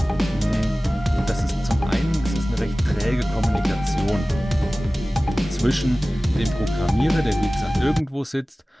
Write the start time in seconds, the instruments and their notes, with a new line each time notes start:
Already playing: wobble bass G1, ambient pad G3
0.00 ney D#5
0.09 high conga, low woodblock
0.20 ney D5, snare, ride
0.41 ney D#5, closed hi-hat, high conga
0.53 snare, closed hi-hat
0.63 wobble bass F1, ride
0.84 ney F5, kick, open hi-hat, high conga
1.06 kick, ride
1.18 high conga, low conga
1.28 closed hi-hat, low conga
1.39 kick
1.49 ride, high conga
1.71 kick, closed hi-hat, low conga, low woodblock
1.82 high conga, low woodblock
1.92 wobble bass A1, snare, ride
2.14 closed hi-hat, high conga
2.25 snare, closed hi-hat
2.36 ride
2.57 open hi-hat, high conga
2.79 wobble bass G1, ambient pad F4, kick, ride
2.90 high conga, low conga
3.00 ney D#5, closed hi-hat, low conga
3.21 ney F5, ride, high conga
3.43 ney F5, kick, closed hi-hat, low conga, low woodblock
3.54 high conga, low woodblock
3.65 ney G5, snare, ride
3.87 closed hi-hat, high conga
3.98 snare, closed hi-hat
4.08 wobble bass F1, ney F5, ride
4.12 ney D#5
4.30 ney D5, kick, open hi-hat, high conga
4.51 kick, ride
4.62 high conga, low conga
4.73 closed hi-hat, low conga
4.84 kick
4.94 ride, high conga
5.16 kick, closed hi-hat, low conga, low woodblock
5.28 high conga, low woodblock
5.37 wobble bass G1, snare, ride
5.59 closed hi-hat, high conga
5.71 snare, closed hi-hat
5.81 ride
5.97 wobble bass F#1
6.02 open hi-hat, high conga
6.24 wobble bass G1, kick, ride
6.35 high conga, low conga
6.45 ney D#5 F5, closed hi-hat, low conga
6.66 ney F5, ride, high conga
6.88 ney G5, kick, closed hi-hat, low conga, low woodblock
7.00 high conga, low woodblock
7.10 snare, ride
7.32 closed hi-hat, high conga
7.43 snare, closed hi-hat
7.53 wobble bass F1, ride
7.75 kick, open hi-hat, high conga
7.96 kick, ride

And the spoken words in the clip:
Mm, das ist zum einen, es ist eine recht träge Kommunikation zwischen dem Programmierer, der wie gesagt irgendwo sitzt,